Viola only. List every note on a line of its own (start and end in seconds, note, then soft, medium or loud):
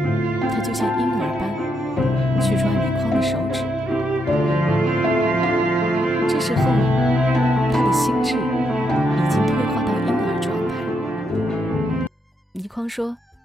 0.04 0.12 C4 medium
0.42 0.50 C4 medium
0.81 0.89 C4 medium
1.20 1.28 C4 medium
1.58 1.66 C4 soft
1.98 2.06 C4 medium
2.37 2.45 C4 medium
2.76 2.84 C4 medium
3.14 3.22 C4 medium
3.52 3.60 C4 medium
3.91 3.99 C4 medium
4.29 4.49 D3 medium
4.48 4.69 F3 medium
4.67 4.88 A3 medium
4.86 5.06 C4 medium
5.04 5.27 A3 medium
5.25 5.45 F3 medium
5.44 5.64 D3 medium
5.62 5.84 F3 medium
5.82 6.04 A3 medium
6.02 6.23 C4 medium
6.21 6.40 A3 medium
6.39 6.58 F3 medium
6.59 6.79 E3 medium
6.77 6.99 A3 medium
6.97 7.17 B3 medium
7.16 7.38 C4 medium
7.37 7.58 B3 medium
7.56 7.76 A3 medium
7.74 7.96 E3 medium
7.94 8.13 A3 medium
8.11 8.33 B3 medium
8.31 8.52 C4 medium
8.50 8.71 B3 medium
8.70 8.89 A3 medium
8.89 9.11 D3 medium
9.09 9.32 F3 medium
9.30 9.51 A3 medium
9.50 9.70 C4 medium
9.68 9.89 A3 medium
9.87 10.09 F3 medium
10.07 10.28 D3 medium
10.26 10.49 F3 medium
10.47 10.68 A3 medium
10.67 10.89 C4 medium
10.87 11.08 A3 medium
11.07 11.27 F3 soft
11.27 11.50 C3 medium
11.49 11.71 E3 medium
11.69 11.91 A3 medium
11.89 12.07 C4 medium